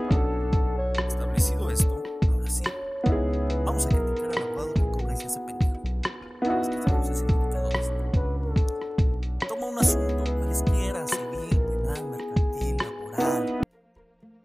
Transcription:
0.00 0.12 B3 medium
0.00 0.13 D#4 medium
0.00 0.12 E4 medium
0.00 0.12 G#4 loud
0.08 1.33 B1 loud
0.08 1.22 C#4 medium
0.08 1.23 D4 medium
0.08 0.73 A4 loud
0.08 kick loud
0.08 closed hi-hat medium
0.13 1.25 F#4 medium
0.13 1.26 A4 medium
0.53 kick medium
0.53 closed hi-hat medium
0.78 1.34 C#5 loud
0.95 cross-stick loud
0.95 closed hi-hat medium
1.37 1.77 C#2 loud
1.37 1.60 B4 medium
1.37 kick medium
1.37 closed hi-hat medium
1.63 2.43 A4 medium
1.80 kick medium
1.80 closed hi-hat medium
2.05 cross-stick soft
2.22 2.62 B1 medium
2.22 kick loud
2.22 closed hi-hat medium
2.46 closed hi-hat soft
2.59 2.68 C5 medium
2.64 3.08 C#5 loud
2.64 cross-stick loud
2.64 closed hi-hat medium
3.04 3.87 C#2 loud
3.04 4.41 B3 medium
3.04 4.43 D#4 medium
3.04 kick loud
3.04 closed hi-hat medium
3.09 4.44 E4 medium
3.09 4.45 G#4 medium
3.09 3.51 C#5 medium
3.33 closed hi-hat soft
3.50 3.92 B4 medium
3.50 closed hi-hat medium
3.90 4.14 B1 medium
3.90 4.79 A#4 loud
3.90 kick medium
3.90 closed hi-hat medium
4.17 closed hi-hat soft
4.33 cross-stick loud
4.33 closed hi-hat medium
4.57 4.64 A#1 soft
4.76 5.16 A#1 medium
4.76 5.02 G#4 medium
4.76 kick medium
4.76 closed hi-hat medium
4.99 5.85 F#4 medium
4.99 closed hi-hat soft
5.20 closed hi-hat medium
5.61 kick medium
5.61 closed hi-hat medium
5.84 6.01 B1 loud
5.84 closed hi-hat soft
6.03 cross-stick loud
6.03 closed hi-hat medium
6.42 6.73 B3 medium
6.42 6.74 D#4 medium
6.42 closed hi-hat medium
6.47 6.75 E4 medium
6.47 6.77 F#4 loud
6.72 closed hi-hat soft
6.84 8.10 B1 loud
6.84 7.98 C#4 medium
6.84 8.00 D4 medium
6.84 7.50 A4 medium
6.84 kick loud
6.84 closed hi-hat medium
6.89 8.01 F#4 medium
6.89 8.02 A4 medium
7.29 kick medium
7.29 closed hi-hat medium
7.54 8.10 C#5 loud
7.71 cross-stick loud
7.71 closed hi-hat medium
8.14 8.54 C#2 medium
8.14 8.37 B4 loud
8.14 kick medium
8.14 closed hi-hat medium
8.39 9.19 A4 medium
8.56 kick medium
8.56 closed hi-hat medium
8.81 cross-stick soft
8.98 9.38 B1 medium
8.98 kick loud
8.98 closed hi-hat medium
9.23 closed hi-hat soft
9.40 9.80 C#5 loud
9.40 cross-stick loud
9.40 closed hi-hat medium
9.80 10.63 C#2 loud
9.80 11.18 B3 medium
9.80 11.19 D#4 medium
9.80 10.23 C#5 loud
9.80 kick loud
9.80 closed hi-hat medium
9.85 11.20 E4 medium
9.85 11.22 G#4 medium
10.09 closed hi-hat soft
10.26 11.42 B4 loud
10.26 closed hi-hat medium
10.67 10.90 B1 medium
10.67 kick medium
10.67 closed hi-hat medium
11.09 cross-stick loud
11.09 closed hi-hat medium
11.34 11.41 A#1 soft
11.47 11.55 A4 medium
11.52 11.91 A#1 medium
11.52 11.97 A#4 medium
11.52 kick medium
11.52 closed hi-hat medium
11.95 13.22 G#4 medium
11.95 closed hi-hat medium
12.20 cross-stick soft
12.36 kick medium
12.36 closed hi-hat medium
12.61 12.78 B1 loud
12.61 closed hi-hat soft
12.79 cross-stick loud
12.79 closed hi-hat medium
13.18 13.49 B3 medium
13.18 13.50 D#4 medium
13.18 closed hi-hat medium
13.24 13.52 E4 medium
13.24 13.53 B4 loud
13.48 closed hi-hat soft
13.60 13.63 B3 medium

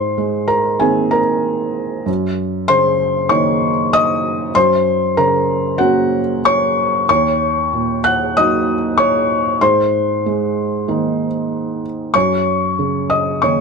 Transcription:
0.00 2.03 G#2 medium
0.00 0.45 C5 medium
0.00 0.49 C6 medium
0.18 1.19 G#3 medium
0.48 0.78 A#4 medium
0.48 0.80 A#5 medium
0.80 2.03 D#3 soft
0.80 2.04 A#3 soft
0.80 2.03 C4 medium
0.80 1.11 G#4 medium
0.80 1.12 G#5 medium
1.11 2.03 A#4 medium
1.11 2.06 A#5 medium
2.06 4.51 F#2 medium
2.68 3.68 C#3 medium
2.68 3.27 C5 medium
2.68 3.31 C6 loud
3.29 4.51 D#3 medium
3.29 4.51 A#3 medium
3.29 4.51 D#4 medium
3.29 3.89 C#5 medium
3.29 3.92 C#6 medium
3.93 4.52 D#5 medium
3.93 4.55 D#6 loud
4.55 7.04 F#2 medium
4.55 5.13 C5 medium
4.55 5.16 C6 loud
5.17 6.19 C#3 medium
5.17 5.75 A#4 medium
5.17 5.79 A#5 medium
5.78 7.04 F#3 medium
5.78 7.04 A#3 medium
5.78 7.05 C#4 medium
5.78 6.41 F#4 medium
5.78 6.45 F#5 medium
6.45 7.05 C#5 medium
6.45 7.08 C#6 loud
7.09 9.57 D#2 medium
7.09 7.99 C#5 medium
7.09 8.03 C#6 loud
7.73 8.72 A#2 medium
8.04 8.33 F#5 medium
8.04 8.34 F#6 medium
8.37 9.58 F#3 medium
8.37 9.59 A#3 medium
8.37 9.59 D#4 medium
8.37 8.95 D#5 medium
8.37 8.98 D#6 loud
8.98 9.58 C#5 medium
8.98 9.61 C#6 loud
9.61 12.12 G#2 medium
9.61 11.80 C5 medium
9.61 11.83 C6 loud
10.26 11.26 G#3 soft
10.88 12.11 D#3 soft
10.88 12.11 A#3 soft
10.88 12.11 D#4 soft
12.14 13.60 F#2 medium
12.14 13.06 C#5 medium
12.14 13.10 C#6 loud
12.79 13.60 C#3 soft
13.10 13.40 D#5 medium
13.10 13.42 D#6 medium
13.42 13.60 D#3 soft
13.42 13.60 A#3 soft
13.42 13.60 D#4 soft
13.42 13.60 C#5 medium
13.42 13.60 C#6 medium

